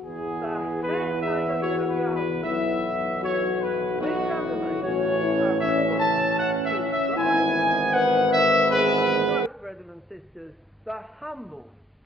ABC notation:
X:1
M:3/4
L:1/8
Q:1/4=76
K:E
V:1 name="Trumpet section"
G2 B e (3c B B | e2 c B F2 | c2 e a (3f e e | g2 f e B2 |]
V:2 name="French horn section"
z2 G2 F2 | E2 F2 D E | F E C4 | E2 B2 G2 |]
V:3 name="Trombone section" clef=bass
[E,B,]2 [E,B,]4 | [E,B,]4 [E,B,]2 | [E,C]2 [E,C]4 | [E,B,]4 [E,B,]2 |]
V:4 name="Tuba" clef=bass
E,,6 | B,,,6 | A,,,4- A,,, z | G,,,6 |]